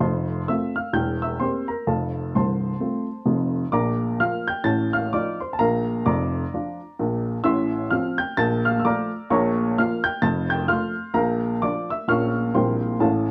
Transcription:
0.00 F1 F2 C5 A5 C6
0.48 A3 C4 F4 E5 E6
0.76 F5 F6
0.93 E1 E2 G5 G6
1.22 E5 E6
1.39 A#3 C4 G4 C5 C6
1.68 A#4 A#5
1.87 F1 F2 A4 F5 A5
2.35 C1 C2 C5 A5 C6
2.81 A3 C4 F4
3.26 F1 F2
3.72 A#1 A#2 D5 A#5 D6
4.20 F3 A#3 F4 F5 F6
4.48 G5 G6
4.64 A1 A2 A5 A6
4.94 F5 F6
5.13 F3 D#4 F4 D5 D6
5.40 C5 C6
5.53 A5
5.59 A#1 A#2 A#4 F5 A#5
6.06 F1 F2 D5 A#5 D6
6.54 F3 D4 F4
6.99 A#1 A#2
7.43 A1 A2 E5 C6 E6
7.90 F3 C4 F4 F5 F6
8.18 G5 G6
8.37 A#1 A#2 A5 A6
8.65 F5 F6
8.80 E6
8.85 F3 A3 F4 D5 A#5 D6
9.30 A#1 A#2 C#5 A#5 C#6
9.78 F3 A#3 F4 F5 F6
10.04 G5 G6
10.22 F1 F2 A5 A6
10.50 G5 G6
10.68 F3 A3 F4 F5 C6 F6
11.14 A#1 A#2 A#4 F5 A#5
11.62 F3 D4 F4 D5 D6
11.91 E5 E6
12.08 A#1 A#2 F3 C#4 F4 F5 C#6 F6
12.54 A#1 A#2 G3 C4 E4 C5 G5 C6
13.01 A1 A2 A4 F5 A5

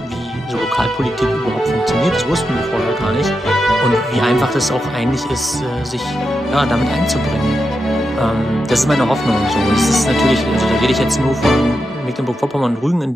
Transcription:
0.12 E1 E2 G5 B5
0.34 E1 E2 B5
0.55 A1 A2 B4 E5 A5
0.77 A1 A2 A5
0.99 A1 A2 A4 E5 A5
1.12 G4
1.22 A1 A2 A5
1.44 D2 F#4 F#5
1.57 A4
1.66 D2 F#5
1.89 E1 E2 C#5 E5 G5
2.11 E1 E2 B4 G5
2.33 E1 E2 A4 G5
2.45 G4
2.55 E1 E2 G5
2.78 F#1 F#2 F#4 D5
2.89 A4
3.00 F#1 F#2 D5
3.22 G1 G2 G4 E5
3.44 G1 G2 B4 E5
3.67 A1 A2 D5 F#5
3.89 A1 A2 A4 F#5
4.13 A1 A2 F#4 E5 G5
4.37 A1 A2 G5
4.49 E4
4.59 D2 D3 D4 F#5
4.83 D2 D3 F#5
5.06 D2 D3 F#5 B5
5.30 D2 D3 F#5
5.53 D2 D3 F#5 A5
5.66 G5
5.76 D2 D3 F#5
5.99 D2 D3 G3 B3 B4
6.22 C#4 C#5
6.44 D4 D5
6.79 F#4 F#5
6.89 G3 E4 E5
7.24 D4 D5
7.34 F#3 A3 C#4 C#5
7.67 B3 B4
7.78 A3 C#4 C#5
8.00 B3
8.23 E3 A3
8.46 F#3
8.68 D2 D3 G3 A#3 D4 D5
8.91 E4 E5
9.13 F#4 F#5
9.47 A4 A5
9.58 G3 A#3 G4 G5
9.92 F#4 F#5
10.03 A3 E4 E5
10.37 D4 D5
10.49 F#3 A3 E4 E5
10.73 G3
10.96 G3 A3
11.43 D2 D3 F#3 A3 D4 D5

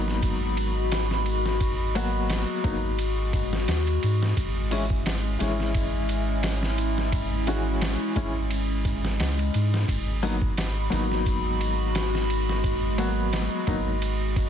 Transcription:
Already playing: G#1 F#3 G#3 A#3 B3 D#4 F#4 B5
0.08 snare
0.22 kick, ride
0.57 ride
0.92 snare, ride
1.11 snare
1.26 ride
1.46 snare
1.60 kick, ride
1.95 F#3 A#3 B3 F#4, ride
2.30 snare, ride
2.64 G#1 F#3 A#3 B3 D#4, kick, ride
2.99 ride
3.33 kick, ride
3.53 snare
3.68 D#2, snare, ride
3.87 ride
4.03 G#2, ride
4.22 snare
4.36 G#1 C#4 E4, kick, ride
4.71 E3 G#3 C#4 E4, open hi-hat
4.90 kick
5.06 snare, ride
5.39 G#1 E3 G#3 C#4 E4, snare, ride
5.60 snare
5.75 kick, ride
6.09 ride
6.43 snare, ride
6.63 snare
6.78 ride
6.98 snare
7.12 kick, ride
7.47 E3 G#3 C#4 F#4, ride
7.81 snare, ride
8.16 G#1 E3 G#3 C#4 E4, kick, ride
8.51 ride
8.85 kick, ride
9.05 snare
9.20 C#2, snare, ride
9.39 ride
9.54 G#2, ride
9.74 snare
9.88 G#1 G#3 F#4 B5, kick, ride
10.23 F#3 A#3 B3 D#4, open hi-hat
10.42 kick
10.57 snare, ride
10.90 G#1 F#3 A#3 B3 D#4, snare, ride
11.11 snare
11.26 kick, ride
11.61 ride
11.95 snare, ride
12.15 snare
12.30 ride
12.49 snare
12.64 kick, ride
12.98 F#3 A#3 B3 F#4, ride
13.33 snare, ride
13.67 G#1 F#3 A#3 B3 D#4, kick, ride
14.02 ride
14.36 kick, ride

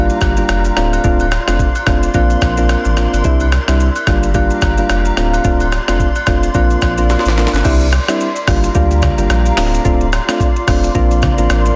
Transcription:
Already playing: G3 A#3 D4 F4 G4 F5 A#5
0.10 shaker
0.21 G1, kick, cross-stick, high agogo, shaker
0.37 G3 A#3 D4 F4, shaker
0.49 F1, cross-stick, high agogo, shaker
0.65 shaker
0.76 D1 A3 C4 D4 F4 D5 C6, cross-stick, shaker
0.93 high agogo, shaker
1.04 D1 A3 C4 D4 F4, kick, shaker
1.20 high agogo, shaker
1.32 cross-stick, shaker
1.48 F1 A3 C4 D4 F4, cross-stick, high agogo, shaker
1.59 kick, shaker
1.75 high agogo, shaker
1.87 F1 A3 C4 D4 F4, kick, cross-stick, shaker
2.03 shaker
2.14 A#1 A#3 C4 D4 F4 A#4, kick, high agogo, shaker
2.30 shaker
2.41 A#1, kick, cross-stick, high agogo, shaker
2.57 A#3 C4 D4 F4, shaker
2.69 cross-stick, high agogo, shaker
2.85 A1, shaker
2.97 A#3 C4 D4 F4, cross-stick, shaker
3.13 G1, high agogo, shaker
3.24 C2 G3 C4 D4 E4, kick, shaker
3.40 high agogo, shaker
3.52 cross-stick, shaker
3.68 C2 G3 C4 D4 E4, cross-stick, high agogo, shaker
3.81 shaker
3.96 high agogo, shaker
4.07 G1 G3 A#3 D4 F4 G4 F5 A#5, kick, cross-stick, shaker
4.23 shaker
4.34 G3 A#3 D4 F4, kick, high agogo, shaker
4.51 shaker
4.62 G1, kick, cross-stick, high agogo, shaker
4.78 G3 A#3 D4 F4, shaker
4.90 F1, cross-stick, high agogo, shaker
5.06 shaker
5.17 D1 A3 C4 D4 F4 D5 C6, cross-stick, shaker
5.33 high agogo, shaker
5.44 D1 A3 C4 D4 F4, kick, shaker
5.60 high agogo, shaker
5.72 cross-stick, shaker
5.88 F1 A3 C4 D4 F4, cross-stick, high agogo, shaker
6.00 kick, shaker
6.16 high agogo, shaker
6.27 F1 A3 C4 D4 F4, kick, cross-stick, shaker
6.43 shaker
6.55 A#1 A#3 C4 D4 F4 A#4, kick, high agogo, shaker
6.71 shaker
6.82 A#1, kick, cross-stick, high agogo, shaker
6.98 A#3 C4 D4 F4, shaker
7.10 snare, high agogo, shaker
7.19 snare
7.26 A1, snare, shaker
7.37 A#3 C4 D4 F4, snare, shaker
7.47 snare
7.53 G1, snare, high agogo, shaker
7.64 C2 G3 C4 D4 E4 D5 C6, kick, crash, shaker
7.81 shaker
7.93 cross-stick, shaker
8.08 G3 C4 D4 E4, cross-stick, shaker
8.21 shaker
8.36 shaker
8.47 G1 G3 A#3 D4 F4 G4 F5 A#5, kick, cross-stick, open hi-hat, shaker
8.64 shaker
8.75 D2 G3 A#3 D4 F4, kick, shaker
8.91 shaker
9.02 kick, cross-stick, mid tom, shaker
9.18 G1 G3 A#3 D4 F4, shaker
9.30 A#1, cross-stick, shaker
9.46 shaker
9.57 D1 A3 C4 D4 F4 D5 C6, cross-stick, clap, open hi-hat, shaker
9.75 shaker
9.85 D1 A3 C4 D4 F4, kick, shaker
10.01 shaker
10.13 cross-stick, shaker
10.28 A3 C4 D4 F4, cross-stick, shaker
10.40 kick, shaker
10.56 shaker
10.67 F1 A3 C4 D4 F4, kick, cross-stick, open hi-hat, shaker
10.84 shaker
10.95 A#1 A#3 C4 D4 F4 A#4, kick, shaker
11.11 shaker
11.22 kick, cross-stick, mid tom, shaker
11.38 A1 A#3 C4 D4 F4, shaker
11.50 A1, cross-stick, shaker
11.66 shaker

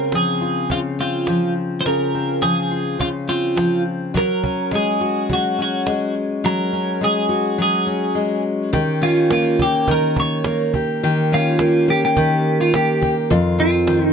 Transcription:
Already playing: C#3 G#3 C4 A#4
0.12 F3 G#4, cajon slap
0.27 cajon slap
0.41 F4, cajon slap
0.56 cajon slap
0.70 C#3 F4, cajon bass
0.99 C4 F4
1.13 cajon slap
1.27 F3, cajon slap
1.57 cajon slap
1.71 cajon slap
1.81 C5
1.85 C#3 A#4, cajon slap
2.00 cajon slap
2.14 C4
2.28 cajon slap
2.42 F3 G#4, cajon slap
2.58 cajon slap
2.71 F4, cajon slap
2.86 cajon slap
2.99 C#3 F4, cajon bass
3.28 C4 F4
3.44 cajon slap
3.56 F3, cajon slap
3.71 cajon slap
3.87 cajon slap
4.01 cajon slap
4.14 F#3 A#4, cajon bass
4.30 cajon slap
4.43 C#4, cajon bass
4.58 cajon slap
4.71 G#3 G#4, cajon slap
4.86 cajon slap
5.01 F#4, cajon slap
5.15 cajon slap
5.29 F#3 F#4, cajon bass
5.45 cajon slap
5.59 C#4 F#4
5.73 cajon slap
5.86 G#3, cajon slap
6.01 cajon slap
6.16 cajon slap
6.30 cajon slap
6.44 F#3 A#4
6.73 C#4
7.01 G#3 G#4
7.29 F#4
7.58 F#3 G#4
7.87 C#4
8.15 G#3
8.73 D#3 G4, cajon bass
9.01 C#4 F4
9.17 cajon slap
9.30 A#3 F4, cajon slap
9.45 cajon slap
9.59 A#3 G4, cajon bass
9.73 cajon slap
9.88 D#3 A#4, cajon bass
10.02 cajon slap
10.16 C#5, cajon bass
10.44 A#3, cajon slap
10.58 cajon slap
10.74 G4, cajon bass
10.88 cajon slap
11.02 D#3 G4, cajon slap
11.17 cajon slap
11.32 C#4 F4
11.46 cajon slap
11.59 A#3, cajon slap
11.74 cajon slap
11.88 A#3 G4, cajon slap
12.02 G4, cajon slap
12.17 D#3, cajon bass
12.60 F4, cajon slap
12.74 A#3 G4, cajon slap
13.01 G4, cajon bass
13.30 F2 F4, cajon bass
13.45 cajon slap
13.59 C4 F4
13.74 cajon slap
13.87 D#3, cajon slap
14.02 D#4, cajon slap

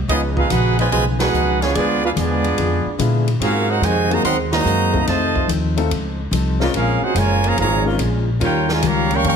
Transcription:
0.08 C#2 C#3 F3 G#3 B3 C#4 D#4 F4 G#4 B4 D#5, ride
0.36 G#3 B3 D#4 F4 G#4 B4 F5, kick
0.50 A#1 C#3 F3 B3 D#4 F#4 G#4 B4 F#5, hi-hat pedal, ride
0.78 B2 F3 G#3 C#4 D#4 F4 B4 D#5 G#5, ride
0.91 B1 B2 C#3 F3 G#3 B3 D#4 F4 B4 D#5 G#5, ride
1.19 G#3 B3 D#4 F#4 G#4 B4 F#5, snare, ride
1.32 C#2 C#3 F3 B3 D#4, hi-hat pedal
1.61 F3 G#3 B3 C#4 F4 G#4 C#5, snare, ride
1.73 D2 D3 F3 G#3 B3 D4 F4 G#4 D5, ride
2.04 G#3 B3 D4 F4 G#4 B4 F5
2.15 E2 D3 G#3 B3 D4 F4 G#4 D5, hi-hat pedal, ride
2.44 ride
2.56 F2 D3 G#3 B3 F4, ride
2.85 muted upright bass stroke
2.98 A#2 D3 G#3 B3 D4 E4 F4 G#4, hi-hat pedal, ride
3.28 ride
3.40 G#2 F#3 G#3 A#3 C4 C#4 F4 F#4 G#4 A#4 F5, ride
3.69 C4 D#4 F#4 A#4 C5 F#5
3.81 F2 C3 D#3 G#3 C4 F#4 A#4 C5 D#5 G#5, hi-hat pedal, ride
4.10 D#3 F#3 A#3 C4 D#4 F#4 G#4 C5 D#5 A#5, ride
4.23 D#2 D#3 F#3 G#3 C4 F#4 A#4 D#5 F#5 C6, ride
4.52 D#3 F#3 A#3 F#4 C5 D#5 A#5, snare, ride
4.65 F#2 G#3 C4 F#4 A#4, hi-hat pedal
4.93 A3 C4 D#4 F4 A4, kick
5.06 F2 C3 D#3 F3 A3 C4 D#4 F4 A4 C5 D#5 A5, snare, ride
5.35 kick
5.47 D#2 F3 C4 D#4 A4, hi-hat pedal, ride
5.77 A3 C4 D#4 F4 A4, ride
5.88 C#2 F3 C4 D#4 A4, ride
6.31 C2 F3 C4 D#4 A4, hi-hat pedal, ride
6.60 C#3 G#3 A#3 C4 C#4 F4 A#4, snare
6.73 A#1 A#2 G#3 C#4 F4 G#4 A#4 F5, ride
7.01 D#4 F#4 G#4 C5 F#5, muted upright bass stroke
7.14 F#1 A#2 C#3 F3 G#3 C#4 F4 A#4 C#5 G#5, hi-hat pedal, ride
7.44 C#3 F3 A#3 G#4 C#5 F5 A#5, ride
7.56 G#1 A#2 C#3 F3 G#3 A#3 C#4 F4 G#4 C#5 F5 A#5, ride
7.84 C#3 G#3 A#3 C4 C#4 F4 A#4
7.98 A#1 A#2 G#3 C#4 F4, hi-hat pedal, ride
8.39 D#2 D#3 G3 A#3 C#4 F4 G4, ride
8.44 F4 A#4 C#5 G5
8.69 G#3 F4 A#4, snare
8.73 C#5 G#5
8.82 C#2 C#3 D#3 G3 A#3 C#4 F4, hi-hat pedal, ride
8.86 G4 C#5 F5 A#5
9.10 G3 A#3 C#4 G5, ride
9.14 A#4 F5 C#6
9.23 F2 D#3 G3 A#3 C#4 F4, ride
9.27 A#4 F5 G5 C#6

